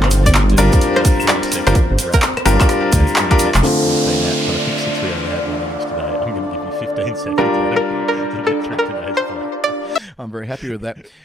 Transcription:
Already playing: G1 C4 C5
0.03 clap
0.11 open hi-hat, shaker
0.26 D5, kick, closed hi-hat, shaker
0.35 clap, shaker
0.50 closed hi-hat
0.58 G1 G3 D4 F4 A#4 D5, open hi-hat, shaker
0.72 kick, closed hi-hat, shaker
0.81 closed hi-hat, shaker
0.96 C5, cross-stick
1.05 kick, open hi-hat, shaker
1.20 claves, shaker
1.28 D5, clap, shaker
1.43 closed hi-hat
1.52 open hi-hat, shaker
1.67 G1 G3 D4 F4 A#4 C5, closed hi-hat, shaker
1.75 kick, closed hi-hat, shaker
1.90 G1
1.99 open hi-hat, shaker
2.13 A#4, kick, closed hi-hat, shaker
2.22 clap, shaker
2.37 cross-stick, closed hi-hat, claves
2.45 G1 G3 D4 F4 G4 A#4, cross-stick, open hi-hat, shaker
2.60 kick, clap, closed hi-hat, claves, shaker
2.69 cross-stick, closed hi-hat, shaker
2.92 D2, kick, open hi-hat, shaker
3.07 shaker
3.16 clap, shaker
3.31 G3 D4 F4 A#4, kick, closed hi-hat
3.39 open hi-hat, shaker
3.54 F1, clap, closed hi-hat, shaker
3.63 D3 A3 C4 D4 F4 D5, downlifter
7.38 G3 D4 F4 A#4
7.76 A#4
8.08 A#4
8.47 A4
8.79 A#4
9.17 C5
9.64 D5

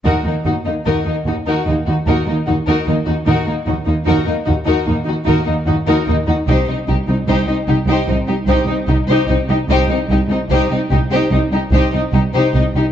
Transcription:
0.04 D#2 D#4 F#4 A#4
0.25 D#2 A#3 D#4
0.45 D#2 D#4 F#4
0.65 D#2 A#3 D#4
0.85 D#2 D#4 F#4 A#4
1.05 D#2 A#3 D#4
1.26 D#2 D#4 F#4
1.46 D#2 D#4 F#4 A#4
1.66 D#2 A#3 D#4
1.86 D#2 D#4 F#4
2.07 D#2 D#4 F#4 A#4
2.26 D#2 A#3 D#4
2.47 D#2 D#4 F#4
2.67 D#2 D#4 F#4 A#4
2.87 D#2 A#3 D#4
3.07 D#2 D#4 F#4
3.25 D#2 D#4 F#4 A#4
3.46 D#2 A#3 D#4
3.66 D#2 D#4 F#4
3.85 D#2 A#3 D#4
4.04 D#2 D#4 F#4 A#4
4.25 D#2 A#3 D#4
4.45 D#2 D#4 F#4
4.64 D#2 D#4 F#4 A#4
4.85 D#2 A#3 D#4
5.05 D#2 D#4 F#4
5.25 D#2 D#4 F#4 A#4
5.45 D#2 A#3 D#4
5.67 D#2 D#4 F#4
5.87 D#2 D#4 F#4 A#4
6.06 D#2 A#3 D#4
6.27 D#2 D#4 F#4
6.47 C2 D#4 G4 C5
6.67 C2 C4 D#4
6.87 C2 D#4 G4
7.07 C2 C4 D#4
7.27 C2 D#4 G4 C5
7.47 C2 C4 D#4
7.68 C2 D#4 G4
7.88 C2 D#4 G4 C5
8.08 C2 C4 D#4
8.27 C2 D#4 G4
8.46 C2 D#4 G4 C5
8.67 C2 C4 D#4
8.87 C2 D#4 G4
9.07 C2 D#4 G4 C5
9.27 C2 C4 D#4
9.48 C2 D#4 G4
9.69 C2 D#4 G4 C5
9.88 C2 C4 D#4
10.09 C2 D#4 G4
10.29 C2 C4 D#4
10.49 C2 D#4 G4 C5
10.70 C2 C4 D#4
10.90 C2 D#4 G4
11.11 C2 D#4 G4 C5
11.30 C2 C4 D#4
11.52 C2 D#4 G4
11.72 C2 D#4 G4 C5
11.93 C2 C4 D#4
12.12 C2 D#4 G4
12.33 C2 D#4 G4 C5
12.54 C2 C4 D#4
12.75 C2 D#4 G4

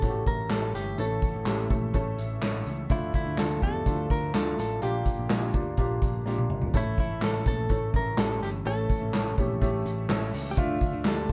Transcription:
Already playing: A2 C#3 E3 A3 C#4 E4 G4 A4 E5
0.02 A1 A3 C#4 E4 F#4, kick, closed hi-hat
0.09 G4
0.26 A1 A#4, kick, closed hi-hat
0.50 A1 A3 C#4 E4 G4 A4, snare, clap, closed hi-hat
0.75 G1 G4, snare, closed hi-hat
0.98 A1 A2 A3 C#4 E4 A4, closed hi-hat
1.22 kick, closed hi-hat
1.35 A1
1.45 A1 A3 C#4 E4 G4, snare, clap, closed hi-hat
1.70 A#1 A3 C#4 E4 A4, kick, closed hi-hat
1.94 A1 A3 C#4 E4 A4, kick, closed hi-hat
2.18 A1, closed hi-hat
2.42 A1 A3 C#4 E4 A4, snare, clap, closed hi-hat
2.66 C#2, closed hi-hat
2.90 D2 D3 F3 A3 D4 E4 F4, kick, closed hi-hat
3.14 E4, kick, closed hi-hat
3.26 D2
3.37 D2 A3 D4 E4 F4 A4, snare, clap, closed hi-hat
3.62 E2 A3 D4 E4 G4 A4, kick, closed hi-hat
3.86 D2 A3 D4 E4 F4, kick, closed hi-hat
4.10 D2 A#4, kick, closed hi-hat
4.34 D2 A3 D4 E4 F4 A4, snare, clap, closed hi-hat
4.58 A1 A4, snare, closed hi-hat
4.82 A#1 A#2 G3 A#3 D4 F4 G4, closed hi-hat
5.06 kick, closed hi-hat
5.18 A#1
5.29 A#1 A#3 D4 F4 G4, snare, clap, closed hi-hat
5.54 D2 A#3 D4 F4 G4, kick, closed hi-hat
5.77 A#1 A#3 D4 F4 G4, kick, closed hi-hat
6.02 A#1, kick, closed hi-hat
6.26 A#1 A#3 D4 F4 G4, snare
6.38 high tom
6.50 G1, mid tom
6.62 floor tom
6.74 A1 A2 C#3 E3 A3 C#4 E4 A4 E5, kick, closed hi-hat
6.98 E4, kick, closed hi-hat
7.10 A1
7.22 A1 A3 C#4 E4 A4, snare, clap, closed hi-hat
7.46 A#1 A3 C#4 E4 A4, kick, closed hi-hat
7.69 A1 A3 C#4 E4 A4, kick, closed hi-hat
7.94 A1 A#4, kick, closed hi-hat
8.17 A1 A3 C#4 E4 G4 A4, snare, clap, closed hi-hat
8.41 G1 G4, snare, closed hi-hat
8.65 A1 A2 G3 A3 C#4 E4 A4, closed hi-hat
8.90 kick, closed hi-hat
9.02 A1
9.14 A1 A3 C#4 E4 A4, snare, clap, closed hi-hat
9.38 A#1 A3 C#4 E4 G4, kick, closed hi-hat
9.61 A1 A3 C#4 E4 G4, kick, closed hi-hat
9.86 A1, closed hi-hat
10.09 A1 A3 C#4 E4 A4, snare, clap, closed hi-hat
10.33 C#2, snare, open hi-hat
10.51 G4
10.57 D2 D3 F3 A3 D4 F4 E5, kick, closed hi-hat
10.81 kick, closed hi-hat
10.93 D2
11.05 D2 A3 D4 E4 G4 A4, snare, clap, closed hi-hat
11.29 A3, closed hi-hat

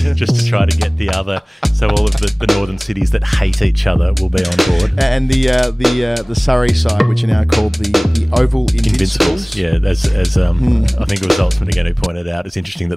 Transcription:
Already playing: D#2
0.18 G2
0.29 A#2
0.39 closed hi-hat
0.60 D#2
0.71 closed hi-hat
0.81 closed hi-hat
1.13 closed hi-hat
1.65 G#1, closed hi-hat
1.96 G#1, closed hi-hat
2.07 closed hi-hat
2.12 closed hi-hat
2.17 closed hi-hat
2.23 closed hi-hat
2.27 closed hi-hat
2.49 snare, closed hi-hat
2.81 closed hi-hat
3.01 G#1
3.33 G#1, closed hi-hat
3.53 closed hi-hat
3.64 G#1
3.96 B1
4.17 closed hi-hat
4.38 closed hi-hat
4.45 closed hi-hat
4.52 closed hi-hat
4.59 snare
4.69 G#1
4.80 closed hi-hat
4.90 G#2
5.01 E1, closed hi-hat
5.32 E1, closed hi-hat
5.43 closed hi-hat
5.48 closed hi-hat
5.53 closed hi-hat
5.58 closed hi-hat
5.63 closed hi-hat
5.85 snare, closed hi-hat
6.16 closed hi-hat
6.37 E1
6.68 D#2, closed hi-hat
6.89 G2, closed hi-hat
7.00 A#2, cross-stick
7.31 D#2
7.52 snare, closed hi-hat
7.74 closed hi-hat
7.84 closed hi-hat
7.94 snare
8.05 D#2
8.15 closed hi-hat
8.36 G#1, closed hi-hat
8.68 G#1, closed hi-hat
8.78 closed hi-hat
8.84 closed hi-hat
8.89 closed hi-hat
8.94 closed hi-hat
8.99 closed hi-hat
9.20 snare, closed hi-hat
9.52 closed hi-hat
9.73 G#1
10.04 G#1, closed hi-hat
10.25 closed hi-hat
10.36 G#1
10.67 B1
10.88 closed hi-hat
11.09 closed hi-hat
11.16 closed hi-hat
11.23 closed hi-hat
11.30 snare
11.41 G#1
11.51 closed hi-hat
11.62 G#2
11.72 E1, closed hi-hat

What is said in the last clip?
Superchargers. just to try to get the other. So all of the, the northern cities that hate each other will be on board. and the uh, the uh, the Surrey side, which are now called the the Oval Invincibles. Invincibles, yeah. As as um, I think it was Zaltzman again who pointed out, it's interesting that